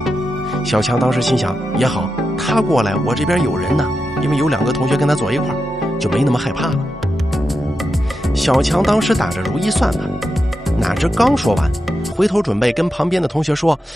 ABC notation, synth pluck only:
X:1
M:4/4
L:1/16
Q:"Swing 16ths" 1/4=99
K:D
V:1 name="Synth pluck"
[D,G,B,F]3 [D,G,B,F]3 [E,A,CG]2 [E,A,CG]3 [E,A,CG] z2 [E,A,CG] z | [D,A,CF]3 [D,A,CF]3 [D,A,CF]2 [D,A,CF]3 [D,A,CF] z2 [D,A,CF] z | [D,G,B,F]3 [D,G,B,F]3 [E,A,CG]2 [E,A,CG]3 [E,A,CG] z2 [E,A,CG] z | [D,A,CF]3 [D,A,CF]3 [D,A,CF]2 [D,A,CF]3 [D,A,CF] z2 [D,A,CF] z |
[D,G,B,F]3 [D,G,B,F]3 [E,A,CG]2 [E,A,CG]3 [E,A,CG] z2 [E,A,CG] z |]